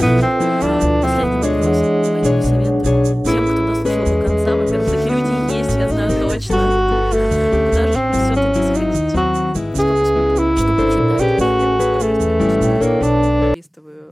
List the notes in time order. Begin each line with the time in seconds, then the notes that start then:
Already playing: E5
0.00 B1 F3 B3 E4 F4 A4 B4, shaker
0.20 C4, shaker
0.40 F3 B3 E4, shaker
0.61 D2 D4, shaker
0.81 D2 B2, shaker
1.02 F3 B3 C4 E4, shaker
1.22 D2 B3
1.43 G#3 D4 G#4 C#5, shaker
1.59 E2 D4 G#4, shaker
1.64 E3 C#5 F#5
1.83 shaker
2.04 shaker
2.22 B1 D4 G#4 C#5, shaker
2.43 B1 B2, shaker
2.63 D4 G#4 C#5 F#5, shaker
2.84 B1 D4 G#4 C#5, shaker
3.05 shaker
3.24 A1 A3 C#4 E4 G#4 B4, shaker
3.46 shaker
3.85 G#3 C#4 G#4 B4, shaker
4.06 E2 E3, shaker
4.26 E2 G#3, shaker
4.47 C#4 G#4 B4
4.66 A1 A3, shaker
4.87 D2 D3 A3 C#4 F#4, shaker
5.09 B3, shaker
5.48 A3 C#4 F#4, shaker
5.68 A1 A2, shaker
5.89 A1 D#4, shaker
6.09 G#1 C4 G4 A#4, shaker
6.29 G#1, shaker
6.50 G1 G3 B3 F#4 A4, shaker
6.71 shaker
6.91 B3 F#4 A4
7.12 A3, shaker
7.31 D2 D3, shaker
7.52 D2 C#4 G4, shaker
7.72 D#2, shaker
7.92 A1 C4, shaker
8.13 G#1 G#2 F#3 C4 E4, shaker
8.34 C#4, shaker
8.54 F#3 C4 E4, shaker
8.75 D#4, shaker
8.94 D#2 D#3, shaker
9.14 D#2 F#3 C4 F#4, shaker
9.35 shaker
9.55 G#1 G#3 B3 E4, shaker
9.74 C#2 C#3 C#4 G#4 B4, shaker
9.79 G#4 E5
9.96 shaker
10.15 G#3 B3 E4
10.36 E4, shaker
10.57 G#1 G#2, shaker
10.78 G#1 D4 A4 C5, shaker
10.97 A#1 A#4 D5
11.18 A#1 C#4 G4 G#4, shaker
11.22 B4
11.36 A1 A3 C#4 B4, shaker
11.41 F#4 G#5
11.60 shaker
11.79 C#4 G#4 B4, shaker
12.00 A3, shaker
12.19 E2 E3, shaker
12.40 G#1 G3 C#4 E4, shaker
12.59 A#1 E4 C#5 G5, shaker
12.80 A#1 A#3 D4 A4 C#5, shaker
13.00 B1 B3 D4 B4 C#5, shaker
13.06 A5
13.23 shaker
13.42 D4 A4 C#5